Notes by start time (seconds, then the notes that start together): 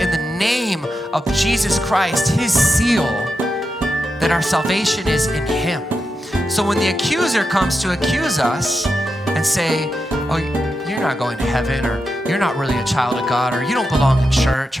Already playing: D5
0.00 A#1 A#3
0.40 F4 A#4 C5 D5
0.82 F4 A#4 D5
1.26 G1 G3 G4, riq
1.52 A4
1.70 G4 A#4 D5, riq
1.94 C5, riq
2.12 G4 A#4 D5, riq
2.16 D5
2.38 A#4
2.54 D2 D3 D5, riq
2.65 D5
2.73 D5
2.83 D5
2.88 D5
2.95 G4 A#4 D5, riq
3.02 D5
3.09 D5
3.18 D5, riq
3.27 D5
3.39 G4 A#4 D5, riq
3.62 A#4
3.81 D2 D3 D5, riq
4.04 C5
4.22 D4 F#4 A4 D5, riq
4.45 A4, riq
4.65 D4 F#4 A4 A#4, riq
4.87 A4
5.05 A1 A3 A4, riq
5.28 G4, riq
5.48 D4 F#4 A4, riq
5.90 D4 F#4 A4, riq
6.33 F2 F3 G4, riq
6.57 A4
6.75 C4 F4 A4, riq
6.99 G4, riq
7.18 C4 F4 A4, riq
7.41 D5
7.60 C2 C3 C5, riq
7.83 C5
8.00 C4 F4 A4 D5, riq
8.24 D#5, riq
8.42 C4 F4 A4 F5, riq
8.64 D#5
8.84 G2 G3 D5, riq
9.07 C5
9.26 D4 G4 A#4 D5, riq
9.68 D4 G4 A#4, riq
9.92 C5
10.11 D2 D3 A#4, riq
10.35 A4
10.54 D4 G4 A#4, riq
10.64 G4
10.72 G4
10.80 G4
10.86 G4
10.95 D4 G4, riq
10.99 G4 A#4
11.10 G4
11.24 C5
11.40 A#1 A#3 D5, riq
11.64 C5, riq
11.83 F4 A#4 D5, riq
12.06 G4
12.25 F4 A#4 D5, riq
12.49 A4
12.68 G1 G3 B4, riq
12.76 B4
12.85 B4
12.92 B4, riq
13.02 B4
13.10 F4 G4 B4, riq
13.16 B4
13.24 B4
13.31 B4
13.38 B4
13.52 F4 G4 B4, riq
13.75 G4
13.84 D5
13.94 C2 C3 D#5, riq
14.02 D#5
14.10 D#5
14.17 D#5, riq
14.24 D#5
14.31 D#5
14.37 A#3 C4 D#4 D#5, riq
14.46 D#5